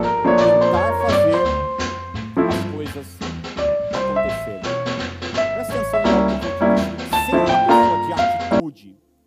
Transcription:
0.01 upright bass G1, grand piano A#4, brush sweep, snare
0.24 grand piano F3 A3 A#3 D4 C#5, muted upright bass stroke
0.36 upright bass A#1, grand piano C#5, snare, hi-hat pedal
0.41 grand piano D5
0.60 grand piano C5, snare
0.72 upright bass F2, brush sweep, snare
0.77 grand piano C#5
0.90 grand piano A#4
1.01 grand piano C#5
1.08 upright bass G2, snare, hi-hat pedal
1.12 grand piano D5
1.30 grand piano C5, muted upright bass stroke, snare
1.43 upright bass D2, brush sweep, snare
1.66 muted upright bass stroke
1.78 upright bass F2, snare, hi-hat pedal
2.14 upright bass A2, brush sweep, snare
2.37 grand piano F3 A3 C4 E4
2.50 upright bass G2, snare, hi-hat pedal
2.85 upright bass F2, brush sweep, snare
3.21 upright bass E2, snare, hi-hat pedal
3.44 muted upright bass stroke, snare
3.56 upright bass D2, grand piano D5, brush sweep, snare
3.68 upright bass C2
3.79 upright bass A1
3.91 upright bass C2, snare, hi-hat pedal
3.95 grand piano C5
4.16 grand piano E5
4.26 upright bass A1, brush sweep, snare
4.49 muted upright bass stroke
4.62 upright bass E1, snare, hi-hat pedal
4.66 grand piano C#5
4.86 snare
4.97 upright bass F1, brush sweep, snare
5.21 snare
5.33 upright bass G1, snare, hi-hat pedal
5.37 grand piano E5
5.68 upright bass A1, grand piano C#5, brush sweep, snare
5.93 grand piano E5
6.04 upright bass C#2, grand piano G3 A#3 C#4 E4, snare, hi-hat pedal
6.28 snare
6.39 upright bass F2, grand piano C#5, brush sweep, snare
6.60 grand piano G3 A#3 C#4 E4
6.75 upright bass E2, snare, hi-hat pedal
6.98 snare
7.11 upright bass D2, grand piano A5, brush sweep, snare
7.32 grand piano F3 A3 C4 E4
7.46 upright bass A2, grand piano G5, snare, hi-hat pedal
7.68 grand piano A3 A#3 D4 F4 A#5, snare
7.81 upright bass G2, brush sweep, snare
8.16 upright bass F2, grand piano F5, snare, hi-hat pedal
8.39 snare
8.51 upright bass A2, grand piano G3 A#3 C#4 E4, brush sweep, snare

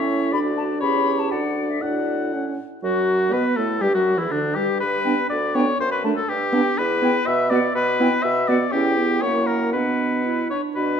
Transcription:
Already playing: bassoon A2, french horn C#4, clarinet E4, oboe C#5, flute E5
0.32 bassoon D2, french horn D4, clarinet F#4, oboe D5, flute B5
0.57 flute A5
0.81 bassoon E2, french horn C#4, clarinet G4, oboe C#5, flute B5
1.19 flute A5
1.31 bassoon D2, french horn D4, clarinet F#4, oboe D5, flute F#5
1.69 flute E5
1.81 bassoon A2, french horn D4, clarinet F#4, flute D5, oboe F#5
2.33 french horn C#4, clarinet E4
2.82 bassoon F#2, french horn F#3, flute F#4, oboe F#4, clarinet F#4
3.32 bassoon B2, french horn B3, flute B4, oboe B4, clarinet B4
3.56 bassoon A2, french horn A3, flute A4, oboe A4, clarinet A4
3.81 bassoon G2, french horn G3, oboe G4, flute G4, clarinet G4
3.94 bassoon F#2, french horn F#3, flute F#4, clarinet F#4, oboe F#4
4.17 bassoon E2, french horn E3, oboe E4, flute E4, clarinet E4
4.31 bassoon D2, french horn D3, oboe D4, flute D4, clarinet D4
4.55 bassoon G2, french horn G3, oboe G4, flute G4, clarinet G4
4.80 bassoon G2, oboe B4
5.05 french horn B3, clarinet D4, flute G5
5.30 bassoon D2, oboe D5
5.55 french horn B3, clarinet D4, oboe C#5, flute G5
5.80 bassoon F#2, oboe C5
5.92 oboe B4
6.04 french horn A3, clarinet D4, flute A5
6.16 oboe A4
6.29 bassoon G2, oboe G4
6.52 french horn B3, clarinet D4, flute G5
6.78 bassoon E2, oboe B4
7.02 french horn B3, clarinet E4, flute G5
7.27 bassoon B2, oboe E5
7.50 french horn B3, clarinet F#4, oboe D5, flute F#5
7.75 bassoon B2, oboe B4
8.00 french horn B3, clarinet E4, flute G5
8.23 bassoon B2, oboe E5
8.48 french horn B3, clarinet F#4, oboe D5, flute F#5
8.72 bassoon E2, french horn C#4, clarinet E4, oboe G4, flute G5
8.98 french horn B3
9.22 bassoon F#2, french horn A#3, clarinet E4, oboe C#5, flute F#5
9.47 oboe A#4
9.73 bassoon B2, french horn B3, clarinet D4, oboe B4, flute F#5
10.25 clarinet E4
10.50 clarinet D4, oboe C#5
10.75 bassoon B2, french horn D4, clarinet F#4, oboe B4, flute B5

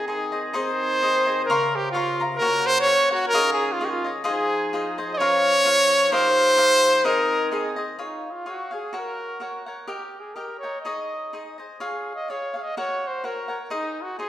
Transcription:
Already playing: woodwind section D#3 C4 G#4
0.07 cavaquinho D#4 G#4 C5 D#5, trumpet G#4
0.32 cavaquinho G#4 C5 D#5
0.53 woodwind section D#3 C4 G#4, cavaquinho D#4 G#4 C5 D#5, trumpet C5
1.02 cavaquinho D#4 G#4 C5 D#5
1.27 cavaquinho G#4 C5 D#5
1.45 woodwind section C3 C#3 A#4, trumpet A#4
1.50 cavaquinho C#5 F5 A#5 C6
1.76 trumpet G4
1.91 trumpet F4, cavaquinho C#5 F5
1.96 cavaquinho A#5 C6
2.20 cavaquinho F5 A#5 C6
2.36 woodwind section C#3, trumpet A#4
2.40 woodwind section A#3 F#4, cavaquinho F#4 A#4 C#5 F#5
2.67 trumpet C5
2.80 trumpet C#5
2.86 cavaquinho F#4 A#4 C#5 F#5
3.11 trumpet F#4, cavaquinho A#4 C#5 F#5
3.28 woodwind section F4, trumpet A#4
3.33 woodwind section D#3 C#4, cavaquinho F4 G#4 C#5 D#5
3.53 trumpet G#4
3.72 trumpet F4
3.79 cavaquinho F4 G#4 C#5 D#5
3.85 trumpet G4
3.90 trumpet F4
4.04 cavaquinho G#4 C#5 D#5
4.24 woodwind section F3 D#4 G#4, cavaquinho F4 G#4 C5 D#5, trumpet G#4
4.73 cavaquinho F4 G#4 C5 D#5
4.98 cavaquinho G#4 C5 D#5
5.13 woodwind section A#4, trumpet D#5
5.17 woodwind section C#4, cavaquinho F4 A#4 C#5, trumpet C#5
5.22 cavaquinho F5
5.65 cavaquinho F4 A#4 C#5 F5
6.08 woodwind section D#4 G4, cavaquinho G4
6.12 cavaquinho A#4 D#5 F5, trumpet C5
6.57 cavaquinho G4 A#4 D#5 F5
7.03 woodwind section D#3 C4 G#4, cavaquinho D#4 G#4 C5 D#5, trumpet A#4
7.51 cavaquinho D#4 G#4 C5 D#5, trumpet G#4
7.76 cavaquinho G#4 C5 D#5
7.99 trumpet D#4, cavaquinho F4 G#4 C#5 F5
8.32 trumpet F4
8.46 cavaquinho F4 G#4 C#5 F5
8.50 trumpet F#4
8.71 cavaquinho G#4 C#5 F5, trumpet G#4
8.93 cavaquinho F#4 A#4 C#5 F#5
8.98 trumpet A#4
9.40 cavaquinho F#4 A#4 C#5 F#5
9.66 cavaquinho A#4 C#5 F#5
9.87 cavaquinho G4 A#4 D#5 G5, trumpet G4
10.20 trumpet G#4
10.35 cavaquinho G4 A#4 D#5 G5, trumpet A#4
10.59 trumpet C#5
10.63 cavaquinho A#4 D#5 G5
10.82 cavaquinho D#4 G#4, trumpet D#5
10.86 cavaquinho C#5 D#5
11.33 cavaquinho D#4 G#4 C5 D#5
11.58 cavaquinho G#4 C5 D#5
11.80 cavaquinho F4 G#4 C#5 F5, trumpet G#4
12.15 trumpet D#5
12.28 cavaquinho F4 G#4 C#5 F5, trumpet C#5
12.54 cavaquinho G#4 C#5 F5
12.58 trumpet F5
12.63 trumpet D#5
12.77 cavaquinho F#4 A#4 C#5 F#5, trumpet C#5
13.08 trumpet C5
13.24 cavaquinho F#4 A#4 C#5 F#5, trumpet A#4
13.48 cavaquinho A#4 C#5 F#5
13.70 cavaquinho D#4 G#4 C5 D#5, trumpet D#4
14.02 trumpet F#4
14.19 cavaquinho D#4 G#4 C5 D#5, trumpet G#4

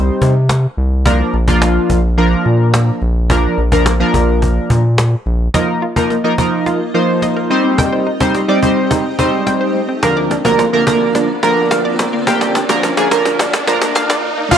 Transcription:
Already playing: analog synth bass C2, synth keys G3 C4 D#4 C5
0.22 analog synth bass C3, cajon bass
0.49 cajon slap
0.78 analog synth bass C2
1.06 synth keys F3 A#3 D4 A#4, cajon bass
1.34 analog synth bass A#1, cajon slap
1.48 synth keys F3 A#3 D4 F4, cajon bass
1.62 cajon slap
1.90 analog synth bass A#1, cajon bass
2.18 synth keys F3 A#3 D4 A#4, cajon slap
2.45 analog synth bass A#2, cajon slap
2.74 cajon slap
3.02 analog synth bass A#1, cajon slap
3.30 synth keys F3 A#3 D4 A#4, cajon bass
3.58 analog synth bass A#1, cajon slap
3.72 synth keys F3 A#3 D4 A#4, cajon bass
3.86 cajon slap
4.00 synth keys F3 A#3 D4 A#4
4.14 analog synth bass A#1, cajon bass
4.42 cajon bass, cajon slap
4.70 analog synth bass A#2, cajon bass
4.98 cajon slap
5.26 analog synth bass A#1, cajon slap
5.54 synth keys F3 A#3 D#4 A#4, ambient pad A#3 D#4 F4 D#5, synth pluck D#5, cajon bass, cajon slap, riser
5.68 synth pluck A#4
5.82 synth pluck F4
5.96 synth keys F3 A#3 D#4 A#4, synth pluck D#4, cajon bass
6.10 synth pluck A#3, cajon slap
6.24 synth keys F3 A#3 D#4 A#4
6.38 synth keys F3 A#3 D#4 A#4, cajon bass
6.66 synth pluck F4, cajon slap
6.94 synth keys F3 A#3 D#4 C5, synth pluck A#3
7.22 synth pluck D#5, cajon slap
7.37 synth pluck A#4
7.50 synth keys G3 C4 D#4 C5, ambient pad C4 G4 D#5
7.64 synth pluck C4
7.78 synth pluck G5, cajon bass, cajon slap
7.92 synth pluck C5
8.06 synth pluck D#4, cajon slap
8.20 synth keys G3 C4 D#4 C5, synth pluck C4, cajon bass
8.34 synth pluck G3, cajon slap
8.48 synth keys G3 C4 D#4 D5
8.62 synth keys G3 C4 D#4 C5, cajon bass
8.91 synth pluck D#4, cajon bass, cajon slap
9.19 synth keys G3 C4 D#4 C5, synth pluck G3, cajon bass
9.47 synth pluck G5, cajon slap
9.61 synth pluck C5
9.75 cajon slap
9.89 synth pluck C4
10.03 synth keys D2 F3 A#3 D4 A#4, ambient pad D3 A#3 D4 F4 D5, synth pluck F5, cajon bass, cajon slap
10.17 synth pluck D5
10.31 synth pluck D4, cajon slap
10.45 synth keys D2 F3 A#3 D4 A#4, synth pluck A#3, cajon bass
10.59 synth pluck F3, cajon slap
10.73 synth keys D2 F3 A#3 D4 A#4
10.87 synth keys D2 F3 A#3 D4 A#4, cajon bass, cajon slap
11.15 synth pluck D4, cajon slap
11.43 synth keys D2 F3 A#3 D4 A#4, synth pluck F3, cajon slap
11.71 synth pluck F5, cajon slap
11.85 synth pluck D5
11.99 cajon slap
12.13 synth pluck A#3
12.27 synth keys D2 F3 A#3 D4 G4, synth pluck F5, cajon bass, cajon slap
12.41 synth pluck D5, cajon slap
12.55 synth pluck D4, cajon slap
12.69 synth keys D2 F3 A#3 D4 A#4, synth pluck A#3, cajon bass, cajon slap
12.83 synth pluck F3, cajon slap
12.97 synth keys D2 F3 A#3 D4 G#4, cajon slap
13.11 synth keys D2 F3 A#3 D4 A#4, cajon bass, cajon slap
13.25 cajon slap
13.39 synth pluck D4, cajon bass, cajon slap
13.53 cajon slap
13.67 synth keys D2 F3 A#3 D4 A#4, synth pluck F3, cajon bass, cajon slap
13.82 cajon slap
13.95 synth pluck F5, cajon slap
14.09 synth pluck D5, cajon slap
14.37 synth pluck A#3
14.51 ambient pad D#3 F3 A#3 F4, synth keys A#3 D#4 F4, supersaw synth F4 F5, cajon bass, downlifter

